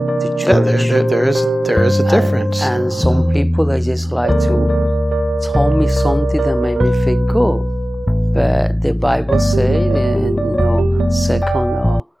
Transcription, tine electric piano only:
Already playing: E3 A#3 D4
0.08 A#4 D5
0.50 G4 C5
0.92 G4 C5
1.35 G4 C5
1.71 B4
1.76 C5
4.24 F3 A4 C#5
4.28 B3 A#4 D5
4.69 A#4 D5
5.11 A#4 D5
5.54 A#4 D5
5.96 A#4 D5
6.39 A#4 D5
6.76 A#4
6.80 B4
9.29 F3 A3 B3 C#5 D5
9.53 G4
9.75 D5
9.91 C#5
9.95 D5
10.16 G4
10.38 D5
10.54 C#5
10.58 D5
10.78 G4
10.99 F3 A3 B3 D5
11.42 D5 G5

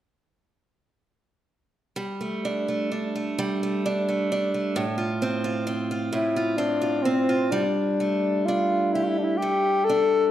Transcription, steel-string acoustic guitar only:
1.96 G3
2.21 A3
2.45 D4
2.68 A3
2.92 D4
3.15 A3
3.39 G3
3.63 A3
3.86 D4
4.09 A3
4.32 D4
4.54 A3
4.76 A2
4.98 F4
5.22 C4
5.44 F4
5.67 C4
5.91 F4
6.13 A2
6.36 F4
6.58 C4
6.82 F4
7.05 C4
7.29 F4
7.52 G3
8.00 A3
8.48 D4
8.95 G4
9.42 A3
9.90 D4

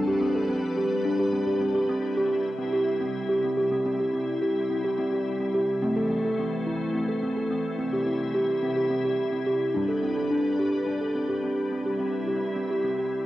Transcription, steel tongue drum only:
Already playing: G3
0.07 G4
0.21 C4
0.35 A4
0.49 C4
0.77 G4
1.05 D4
1.19 G4
1.33 C4
1.47 G4
1.61 C4
1.75 G4
1.89 C4
2.17 G4
2.59 C4
2.73 G4
3.01 C4
3.29 G4
3.44 C4
3.57 G4
3.71 C4
3.85 C4
4.00 G4
4.14 C4
4.42 G4
4.70 C4
4.85 G4
4.98 C4
5.13 G4
5.40 C4
5.54 G4
5.82 A3 C4
5.96 A4
6.10 C4
6.25 A4
6.39 C4
6.67 E4
6.95 C4
7.09 A4
7.23 C4
7.37 A4
7.51 C4
7.79 C4
7.93 G4
8.07 C4
8.34 G4
8.62 C4
8.76 G4
8.90 C4
9.04 G4
9.32 C4
9.46 G4
9.74 G3 D4
9.89 A4
10.03 C4
10.17 A4
10.31 D4
10.59 G4
10.87 D4
11.01 A4
11.15 C4
11.29 G4
11.44 C4
11.72 C4
11.86 G4
12.00 C4
12.28 G4
12.56 C4
12.70 G4
12.84 C4
12.98 G4

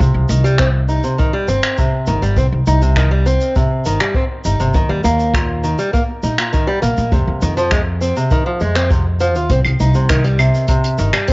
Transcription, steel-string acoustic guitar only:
0.00 C3
0.29 D#3
0.44 G3
0.59 C4
0.88 D#4
1.04 C3
1.18 D#3
1.33 G3
1.48 C4
1.78 C3
2.07 D#3
2.22 G3
2.37 C4
2.67 D#4
2.82 C3
2.97 D#3
3.11 G3
3.26 C4
3.56 C3
3.86 D#3
4.01 G3
4.15 C4
4.45 D#4
4.60 C3
4.75 D#3
4.89 G3
5.04 A#3
5.34 A#2
5.64 D#3
5.79 G3
5.93 A#3
6.24 D#4
6.38 A#2
6.53 D#3
6.67 G3
6.82 A#3
7.12 C3
7.42 D#3
7.57 F3
7.72 G#3
8.01 C4
8.16 C3
8.31 D#3
8.46 F3
8.61 G#3
8.76 C4
8.90 C3
9.20 F3
9.36 F4
9.51 C4
9.80 D#4
9.95 C3
10.09 D#3
10.24 G3
10.39 C3
10.69 C3
10.98 D#3
11.13 G3
11.28 C4

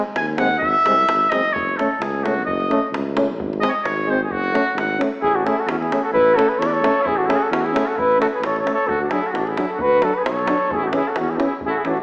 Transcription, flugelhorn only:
5.22 G#4
5.35 F#4
5.45 G#4
5.58 A4
5.69 F#4
5.79 G#4
6.04 A4
6.13 B4
6.36 A4
6.49 B4
6.59 C#5
6.67 D5
6.73 C#5
7.07 G#4
7.18 F#4
7.30 G#4
7.43 A4
7.53 F#4
7.66 G#4
7.89 A4
7.99 B4
8.21 A4
8.34 B4
8.45 C#5
8.59 C#5
8.74 C#5
8.87 A4
9.01 F#4
9.10 G#4
9.22 A4
9.32 F#4
9.45 G#4
9.68 A4
9.81 B4
10.04 A4
10.14 B4
10.25 C#5
10.71 G#4
10.84 F#4
10.95 G#4
11.07 A4
11.17 F#4
11.30 G#4
11.35 F#4
11.42 G#4
11.66 G#4 A4
11.78 G#4
11.84 G#4
11.89 F#4

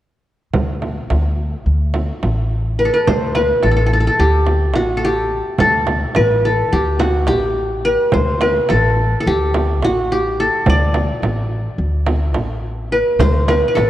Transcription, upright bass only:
0.54 D2
1.10 D2
1.66 D2
2.23 A1
3.07 D2
3.64 A1
4.19 D2
4.74 A1
5.60 D2
6.17 A1
6.73 D2
7.30 A1
8.15 D2
8.71 A1
9.27 D2
9.82 A1
10.67 D2
11.22 A1
11.78 D2
12.36 A1
13.19 D2
13.77 A1

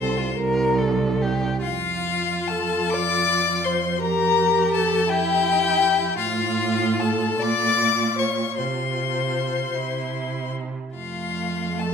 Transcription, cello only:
Already playing: C2
0.37 C2
1.61 F2
6.18 A2
7.42 A#2
8.58 C3
9.75 C3
10.97 F2

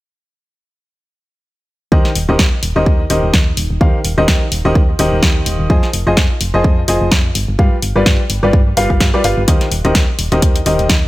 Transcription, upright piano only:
1.92 D#3 G4 A#4 C5 D#5
2.29 D#3 G4 A#4 C5 D#5
2.76 D#3 G4 A#4 C5 D#5
3.10 D#3 G4 A#4 C5 D#5
3.81 D#3 G4 A#4 C5 F5
4.18 D#3 G4 A#4 C5 D#5
4.65 D#3 G4 A#4 C5 D#5
4.99 D#3 G4 A#4 C5 D#5
5.70 F3 F4 G#4 C5 D#5
6.07 F3 F4 G#4 C5 D#5
6.54 F3 F4 G#4 C5 D#5
6.88 F3 F4 G#4 C5 D#5
7.59 G3 F4 G4 B4 F5
7.96 G3 F4 G4 B4 D5
8.43 G3 F4 G4 B4 D5
8.77 G3 F4 G4 B4 F5
8.90 G3 F4 G4 B4 F5
9.14 G3 F4 G4 B4 D5
9.24 F4 G4 B4 F5
9.48 D#3 G4 A#4 C5 D#5
9.85 D#3 G4 A#4 C5 D#5
10.32 D#3 G4 A#4 C5 D#5
10.66 D#3 G4 A#4 C5 D#5

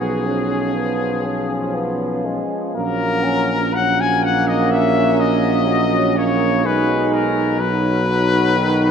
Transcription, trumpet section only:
Already playing: G#4
2.75 A#4
3.74 F#5
3.99 G#5
4.24 F#5
4.47 D#5
4.70 E5
5.19 D#5
6.17 C#5
6.64 B4
7.12 A#4
7.60 B4

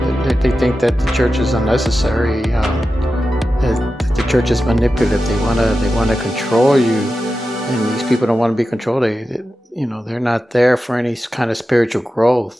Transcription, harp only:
Already playing: G4 B4 D5
0.10 E4
0.20 G5
0.30 E4
0.49 G4
0.59 E5
0.69 D5
0.88 E4
0.98 G4
1.08 C5
1.27 G4
1.37 C5
1.47 C5
1.66 E4
1.76 G5
1.86 E4
2.05 F#4
2.15 E5
2.25 D5
2.44 E4
2.54 F#4
2.64 C5
2.83 F#4
2.93 C5
3.03 C5
3.22 F#4
3.32 B5
3.42 F#4
3.61 A4
3.71 A5
3.81 F#5
4.00 F#4
4.10 A4
4.19 D5
4.39 A4
4.49 A4
4.58 D5
4.68 B4
4.88 D5
4.97 F#4

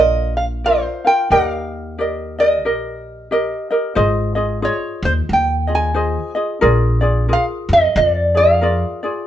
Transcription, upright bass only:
Already playing: A#1
1.31 D#2
2.64 A#1
3.96 G#1
5.03 D#2
5.29 D#2
6.62 A#1
7.69 F2
7.96 F2

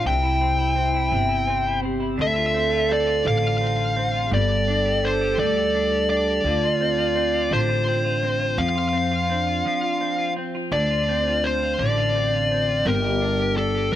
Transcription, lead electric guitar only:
0.07 G5
2.22 E5
2.93 D5
3.28 F5
4.34 D5
5.05 C5
5.39 D5
6.10 D5
7.53 C5
8.58 F5
10.72 D5
11.44 C5
11.79 D5
12.87 A#4
13.57 A4

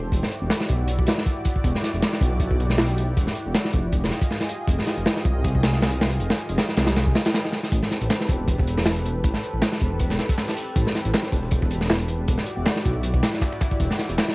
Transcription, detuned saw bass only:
Already playing: E1
0.12 E1
0.42 E1
0.70 B1
1.64 E1
1.94 E1
2.21 B1
2.59 B1
3.17 E1
3.46 E1
3.74 F1
4.68 F1
4.98 F1
5.25 C2
5.63 C2
6.20 F1
6.50 F1
6.77 C2
7.72 A1
8.01 A1
8.29 E1
8.67 E1
9.24 A1
9.53 A1
9.81 E1
10.76 A1
11.05 A1
11.33 E1
11.71 E1
12.28 E1
12.57 E1
12.86 B1
13.80 E1
14.09 E1

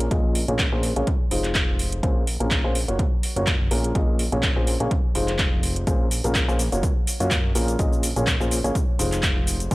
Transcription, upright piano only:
0.11 A#2 A#3 C#4 G#4 D#5
0.48 A#2 A#3 C#4 G#4 C#5
0.72 A#2 A#3 C#4 G#4 C5
0.96 A#3 C#4 G#4 C#5
1.31 G#3 D#4 F4 C5
2.03 A#2 A#3 C#4 G#4 C5
2.40 A#2 A#3 C#4 G#4 A#4
2.64 A#3 C#4 G#4 C5
2.88 A#3 F4 F#4 C#5
3.36 A#3 F4 F#4 C#5
3.71 A#2 A#3 C#4 G#4 A#4
3.95 A#2 A#3 C#4 G#4 D#5
4.32 A#2 A#3 C#4 G#4 C#5
4.56 A#2 A#3 C#4 G#4 C5
4.80 A#3 C#4 G#4 C#5
5.15 G#3 D#4 F4 C5
5.87 A#2 A#3 C#4 G#4 C5
6.24 A#2 A#3 C#4 G#4 A#4
6.48 A#3 C#4 G#4 C5
6.72 A#3 F4 F#4 C#5
7.20 A#3 F4 F#4 C#5
7.55 A#2 A#3 C#4 G#4 A#4
7.79 A#2 A#3 C#4 G#4 D#5
8.16 A#2 A#3 C#4 G#4 C#5
8.40 A#2 A#3 C#4 G#4 C5
8.64 A#3 C#4 G#4 C#5
8.99 G#3 D#4 F4 C5
9.71 A#3 C#4 C5

